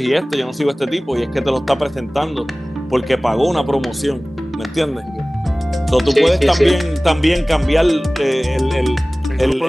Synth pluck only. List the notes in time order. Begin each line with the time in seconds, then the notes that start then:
0.06 F4
0.22 D4
0.60 D4
0.87 C5
1.41 C5
1.56 D4
1.68 E4
2.22 E4
2.37 D4
2.76 D4
3.03 C5
3.57 C5
3.73 D4
3.84 E4
4.38 E4
4.54 D4
5.73 C5
5.89 D4
6.00 E4
6.54 F4
6.70 D4
7.08 D4
7.35 C5
7.89 C5
8.05 D4
8.17 E4
8.71 F4
8.86 D4
9.24 D4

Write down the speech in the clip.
y esto, yo no sigo a este tipo, y es que te lo está presentando porque pagó una promoción, ¿me entiendes? So, tú Sí, puedes sí, sí. también, también cambiar eh, el, el, El grupo